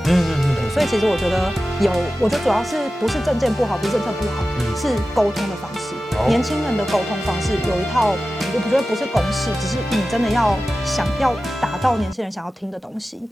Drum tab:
CC |x---------------|----------------|----------------|----------------|
RD |x-x-x-x-x-x-x-x-|x-x-x-x-x-x-x-x-|x-x-x-x-x-x-x-x-|x-x-x-x-x-x-x-x-|
SD |----o-------o---|----o-------o---|----o-------o---|----o--o----o---|
T1 |----------------|----------------|----------------|-------------o--|
T2 |----------------|----------------|----------------|--------------o-|
FT |----------------|----------------|----------------|---------------o|
BD |o------oo-------|o------o--o-----|o------oo-------|o------oo-o-----|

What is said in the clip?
嗯嗯嗯，对，所以其实我觉得有，我觉得主要是不是政见不好，不是政策不好，嗯、是沟通的方式。哦、年轻人的沟通方式有一套，我不觉得不是公式，只是你真的要想要达到年轻人想要听的东西。